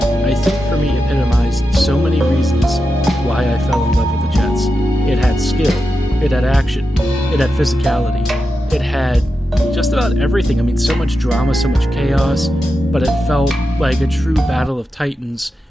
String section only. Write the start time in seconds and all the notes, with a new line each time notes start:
Already playing: D3 G#4 A#4 G#5
1.75 F#3 C#4 D#5
4.36 G#4 A#4 F#5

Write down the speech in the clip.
I think for me, epitomized so many reasons why I fell in love with the Jets. It had skill, it had action, it had physicality, it had just about everything. I mean, so much drama, so much chaos, but it felt like a true battle of titans.